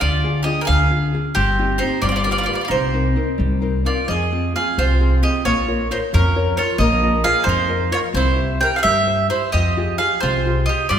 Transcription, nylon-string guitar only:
0.00 D3
0.23 D4 F4 G#4
0.46 D4 F4 G#4
0.68 D3
0.90 D4 F4 G#4
1.14 D4 F4 G#4
1.36 G3
1.58 C4 D#4 G4
1.81 C4 D#4 G4
2.05 G3
2.26 F4 G4 B4
2.48 F4 G4 B4
2.71 C3
2.93 C4 D#4 A#4
3.16 C4 D#4 A#4
3.38 G3
3.61 C4 D#4 A#4 C5
3.84 C4 D#4 A#4 F5
4.09 F3
4.32 C4 F4 G#4
4.55 C4 F4 G#4
4.78 C3
5.00 C4 F4 G#4
5.22 C4 F4 G#4
5.45 A#3
5.68 F4 A#4 C#5
5.90 F4 A#4 C#5
6.13 F3
6.36 F4 A#4 C#5
6.57 F4 A#4 C#5
6.80 A#3
7.02 F4 A#4 D#5
7.24 F4 A#4 D#5
7.46 F3
7.68 F4 A#4 D#5
7.91 F4 A#4 D#5
8.13 C4
8.36 G4 C5 E5
8.61 G4 C5 E5
8.84 G3
9.07 G4 C5 E5
9.30 G4 C5 E5
9.54 F3
9.77 F4 G4 G#4
9.99 F4 G4 G#4
10.23 C3
10.46 F4 G4 G#4
10.68 F4 G4 G#4
10.90 G3

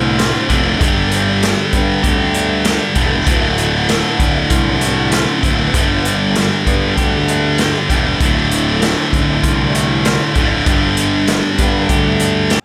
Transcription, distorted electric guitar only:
Already playing: D2 A2 D3
0.48 D2 A2 D3
0.78 G2 D3 G3
2.95 G2 D3 G3
3.25 D2 A2 D3
5.43 D2 A2 D3
5.73 G2 D3 G3
7.89 G2 D3 G3
8.20 D2 A2 D3
10.35 D2 A2 D3
10.65 G2 D3 G3

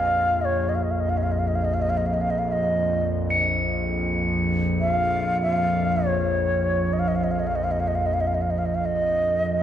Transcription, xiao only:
Already playing: F5
0.41 C#5 D#5
0.69 D#5
0.75 F5
0.83 D#5
0.91 F5
1.00 D#5
1.09 F5
1.17 D#5
1.23 F5
1.31 D#5
1.39 F5
1.48 D#5
1.55 F5
1.65 D#5
1.74 F5
1.82 D#5
1.89 F5
1.97 D#5
2.06 F5
2.13 D#5
2.21 F5
2.30 D#5
2.38 F5
2.48 D#5 F5
4.81 F5
5.42 F5
6.07 C#5
6.93 D#5
6.99 F5
7.08 D#5
7.16 F5
7.24 D#5
7.31 F5
7.40 D#5
7.47 F5
7.56 D#5
7.64 F5
7.72 D#5
7.80 F5
7.88 D#5
7.95 F5
8.06 D#5
8.14 F5
8.21 D#5
8.27 F5
8.35 D#5
8.42 F5
8.51 D#5
8.59 F5
8.66 D#5
8.75 F5
8.85 D#5

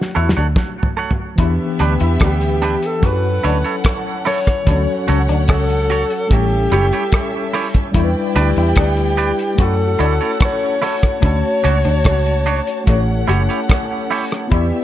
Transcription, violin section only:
1.39 B3 G4 E5
3.03 C#4 A4 F#5
4.67 C#4 C#5 F#5
6.31 C#4 A4 E5
7.95 E4 D5 G5
9.58 C#4 A4 F#5
11.22 F#4 C#5 A5
12.87 C#4 A4 F#5
14.52 B3 G4 E5

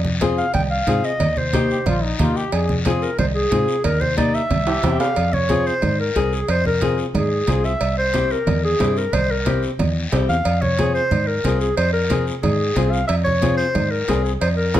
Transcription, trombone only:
1.70 G4
1.86 F4
2.03 D#4
2.20 F4
2.36 G4
2.53 G#4
4.67 G4
4.84 E4
4.92 G4

